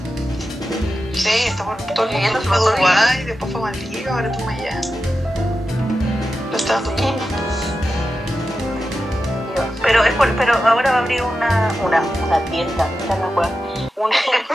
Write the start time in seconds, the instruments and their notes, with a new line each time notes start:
Already playing: upright bass A#1
0.02 grand piano E3 A#3 D4, ride
0.15 upright bass C2, hollow-body jazz guitar C3 A#3 D4 E4, ride
0.26 upright bass A#1, snare
0.37 upright bass G1, snare
0.47 upright bass D2, hollow-body jazz guitar C3 A#3 D4, hi-hat pedal
0.51 hollow-body jazz guitar E4
0.60 snare
0.70 snare
0.81 upright bass F2, hollow-body jazz guitar F3 E4 A4 C5, grand piano G3 A3 E4, kick, crash
0.91 upright bass E2
1.02 upright bass C2, kick
1.12 upright bass F#2, hollow-body jazz guitar F3 E4 A4 C5, hi-hat pedal, ride
1.34 ride
1.45 upright bass G2, hollow-body jazz guitar F3 E4 A4 C5, grand piano A5, ride
1.66 grand piano G5, muted upright bass stroke
1.78 upright bass A2, hollow-body jazz guitar F3 E4 A4 C5, grand piano F5, hi-hat pedal, ride
1.99 grand piano E5, ride
2.10 upright bass B2, grand piano D3 A3 C#4 D5, hollow-body jazz guitar B3 D4 A4 C#5, ride
2.22 snare
2.31 grand piano F#4, muted upright bass stroke, snare
2.43 upright bass F#2, hollow-body jazz guitar B3 D4 A4 C#5, grand piano A4, hi-hat pedal, ride
2.64 grand piano D5, ride
2.75 upright bass E2, grand piano D3 G#3 C4, hollow-body jazz guitar E3 D4 G#4, ride
2.79 hollow-body jazz guitar C5
2.97 snare
3.08 upright bass C2, hollow-body jazz guitar E3 D4 G#4 C5, hi-hat pedal, ride
3.40 upright bass A1, hollow-body jazz guitar A2 G3 C4 E4, grand piano C3 G3 B3, ride
3.73 upright bass D2, hollow-body jazz guitar A2 G3 C4 E4, hi-hat pedal, ride
3.94 snare, ride
4.05 upright bass C2, hollow-body jazz guitar A2 G3 C4 E4, grand piano C3 G3 B3 G5
4.18 grand piano F5
4.30 grand piano G5
4.37 upright bass B1, hollow-body jazz guitar A2 G3 C4 E4, hi-hat pedal, ride
4.41 grand piano A5
4.59 grand piano G5, ride
4.70 upright bass A1, hollow-body jazz guitar D3 F3 C4 E4, grand piano F3 C4 E4 F5, ride
4.91 grand piano A4, snare
5.03 upright bass F1, hollow-body jazz guitar D3 F3 C4 E4, grand piano C5, hi-hat pedal, ride
5.25 grand piano E5
5.35 upright bass G1, hollow-body jazz guitar G2 F3 B3 E4, grand piano F3 A3 B3 E4 F5, ride
5.67 upright bass B1, hollow-body jazz guitar G2 F3 B3 E4, trombone section F3 B3 E4, trumpet section D4 A4 B4 E5, hi-hat pedal
5.79 high tom
5.90 high tom
6.00 upright bass C2, hollow-body jazz guitar C3 G3 B3 E4, trombone section C3 E3 G3 C4 E4, trumpet section G3 E4 B4 C5, kick, crash
6.21 snare
6.32 upright bass D2, hollow-body jazz guitar C3 G3 B3 E4, trombone section G3 C4 D4, trumpet section C4 G4 B4 D5, hi-hat pedal, ride
6.52 grand piano G3 B3 C4 D4 E4, snare
6.64 upright bass E2, hollow-body jazz guitar C3 G3 B3, trombone section G3 C4 E4, trumpet section C4 G4 B4 E5, snare, ride
6.68 hollow-body jazz guitar E4
6.85 kick
6.96 upright bass G2, hollow-body jazz guitar C3 G3 B3 E4, grand piano G3 B3 C4 D4 E4, trombone section B3 E4 G4, trumpet section E4 B4 C5 G5, hi-hat pedal, ride
7.17 trombone section B3 E4 G4, trumpet section E4 B4 C5 G5, snare, ride
7.28 upright bass E2, trombone section B2 D3 E3 F3 G#3, hollow-body jazz guitar E3 G#3 D4, grand piano F3 G#3 B3 D4 E4, trumpet section F4 B4 D5 G#5, snare, ride
7.32 hollow-body jazz guitar F4
7.50 kick
7.60 upright bass D2, hollow-body jazz guitar E3 G#3 D4 F4, hi-hat pedal, ride
7.82 trombone section B2 D3 G#3, trumpet section F4 B4 D5 G#5, kick, crash
7.93 upright bass C2, hollow-body jazz guitar E3 G#3 D4
7.98 hollow-body jazz guitar F4
8.05 upright bass B1
8.15 upright bass G#1
8.26 upright bass A#1, hollow-body jazz guitar E3 G#3 D4 F4, trombone section G#3 B3 E4, trumpet section D4 G#4 B4 E5, hi-hat pedal, ride
8.38 snare
8.46 muted upright bass stroke, snare, ride
8.58 upright bass A1, hollow-body jazz guitar A2 G3 C4 E4, trombone section C3 E3 G3 A3 C4, grand piano G3 A3 B3 C4 E4, trumpet section A3 E4 G4 C5, ride
8.80 snare
8.89 upright bass G1, hollow-body jazz guitar A2 G3, trombone section E3 G3 D4, trumpet section C#5, snare, hi-hat pedal, ride
8.93 hollow-body jazz guitar C4 E4, trumpet section C4 G4 A4 D5
9.12 kick, ride
9.22 upright bass C2, hollow-body jazz guitar A2 G3 C4 E4, trombone section G3 C4 E4, trumpet section G4, ride
9.26 trumpet section C4 A4 E5
9.44 muted upright bass stroke
9.55 upright bass A1, hollow-body jazz guitar A2 G3 C4 E4, trombone section C4 E4 G4, trumpet section E4 A4 C5 G5, hi-hat pedal, ride
9.76 trombone section C3 E3 A3, trumpet section G4 C5 E5 A5, ride
9.87 upright bass A#1, hollow-body jazz guitar A#2 G#3 B3 D4, trombone section B2 D3 F3 G#3 A#3, ride
9.91 trumpet section F4 B4 D5 G#5
10.09 snare
10.19 upright bass C2, hollow-body jazz guitar A#2 G#3 B3 D4, grand piano G#3 A#3 B3 D4 F4, hi-hat pedal, ride
10.41 trombone section D3 F3 A#3, trumpet section G#4 D5 F5 A#5, ride
10.52 upright bass D2, hollow-body jazz guitar A#2 G#3 B3 D4, ride
10.84 upright bass F2, hollow-body jazz guitar A#2 G#3 B3 D4, trombone section G#3 D4 F4, trumpet section D4 G#4 B4 F5, hi-hat pedal, ride
11.06 ride
11.16 upright bass D#2, hollow-body jazz guitar D#3 G3 D4 F4, trombone section D#3 G3 A#3 D#4 F4, ride
11.20 trumpet section A#3 F4 G4 D#5
11.49 upright bass G2, hollow-body jazz guitar D#3 G3 D4 F4, trombone section A#3 D4 F4, trumpet section D4 G4 A#4 F5, hi-hat pedal, ride
11.61 snare
11.70 snare, ride
11.81 upright bass F2, grand piano D#3 G3 A#3 D4 F4, hollow-body jazz guitar D#3 G3, trombone section A#3 D4 G4
11.85 hollow-body jazz guitar D4 F4, trumpet section F4 A#4 D5 G5
12.02 snare
12.13 upright bass D#2, hollow-body jazz guitar D#3 G3 D4 F4, trombone section A#3 D4 G4, trumpet section F4 A#4 D5 G5, hi-hat pedal, ride
12.35 ride
12.45 upright bass D2, hollow-body jazz guitar D3 F3 C4 E4, trombone section D3 A3 C4 D4 F4, grand piano F3 A3 C4 D4 E4, ride
12.49 trumpet section C4 F4 A4 E5
12.56 upright bass C2
12.67 upright bass A1, snare
12.77 upright bass E2, hollow-body jazz guitar D3 F3 C4 E4, trombone section A3 C4 F4, hi-hat pedal, ride
12.82 trumpet section C4 E4 A4 F5
12.99 snare, ride
13.08 upright bass G2, hollow-body jazz guitar G3 B3 F4, trombone section G#3 D4 G4, trumpet section F#5, ride
13.13 trombone section B3 G4, trumpet section F4 B4 D5 G5, hollow-body jazz guitar G#4
13.42 upright bass D2, hollow-body jazz guitar G3 B3 F4 G#4, trombone section B3 D4 G4, hi-hat pedal, ride
13.46 trumpet section F4 B4 D5 G5
13.74 upright bass C2, hollow-body jazz guitar C3 G3 B3 E4, trombone section E3 G3 C4 E4, ride
13.78 trumpet section G3 E4 B4 C5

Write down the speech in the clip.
sí, está por todo el mundo, fue a. Dubái, después fue a Maldivas, ahora está en Miami. Lo está dando todo. Dios. Pero, es por- pero ahora va a abrir una, una, una tienda, mira la buena. Un,